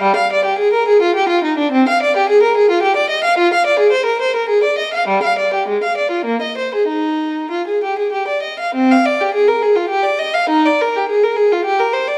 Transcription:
X:1
M:3/4
L:1/16
Q:1/4=104
K:Eb
V:1 name="Violin"
G, f d G A B A F G F E D | C f d G A B A F G d e f | F f d A c B c B A d e f | G, f d G A, f d F B, e c A |
E4 F A G A G d e f | [K:Cm] C f d G A B A F G d e f | E d B G A B A F G B c d |]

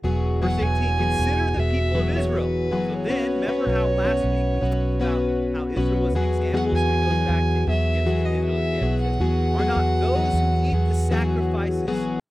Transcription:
X:1
M:4/4
L:1/16
Q:1/4=79
K:Elyd
V:1 name="Violin"
z2 f g4- g e3 c B3 c- | c12- c2 z2 | z2 f g4- g e3 d e3 f- | f12- f2 z2 |]
V:2 name="Twelve-string acoustic guitar"
[E,F,B,FG]2 [E,F,B,FG]3 [E,F,B,FG]3 [F,B,FG]2 [E,F,B,FG]4 [E,F,B,FG]2 | [B,CFB]2 [B,CFB]3 [B,CFB]3 [B,CFB]2 [B,CFB]4 [B,CFB]2 | [E,F,B,FG]2 [E,F,B,FG]3 [E,F,B,FG]3 [F,B,FG]2 [E,F,B,FG]4 [E,F,B,FG]2 | [E,F,B,FG]2 [E,F,B,FG]3 [E,F,B,FG]3 [F,B,FG]2 [E,F,B,FG]4 [E,F,B,FG]2 |]
V:3 name="Fingered electric bass" clef=bass
E,,,3 E,,,3 E,,,2 E,,,6 F,,,2 | B,,,3 B,,,3 B,,,2 B,,,6 B,,,2 | E,,3 E,,3 E,,2 E,,6 B,,,2 | E,,3 E,,3 E,,2 E,,6 A,,,2 |]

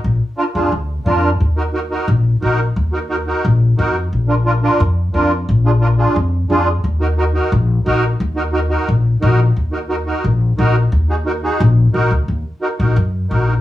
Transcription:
X:1
M:4/4
L:1/8
Q:1/4=176
K:Ebm
V:1 name="Accordion"
z2 [=DFB] [DFA] z2 [DFB] z | z [EGB] [EGB] [EGB] z2 [EGB] z | z [EGB] [EGB] [EGB] z2 [EGB] z | z [=DFB] [DFB] [DFB] z2 [DFB] z |
z [=DFA] [DFB] [DFA] z2 [DFA] z | z [EGB] [EGB] [EGB] z2 [EGB] z | z [EGB] [EGB] [EGB] z2 [EGB] z | z [EGB] [EGB] [EGB] z2 [EGB] z |
z [EGA] [EGB] [EGA] z2 [EGB] z | z2 [EGB] [EGB] z2 [EGB] z |]
V:2 name="Upright bass" clef=bass
B,,, z2 F,, =D,,2 F,,2 | E,,4 B,,,2 B,,,2 | E,,4 B,,,2 F,,2 | B,,,4 F,,2 F,,2 |
B,,,4 F,,2 F,,2 | E,,4 B,,,2 B,,,2 | E,,4 B,,,2 B,,,2 | E,,4 B,,,2 B,,,2 |
E,,4 B,,,2 B,,, =D,, | E,, z2 B,,, G,,2 B,,,2 |]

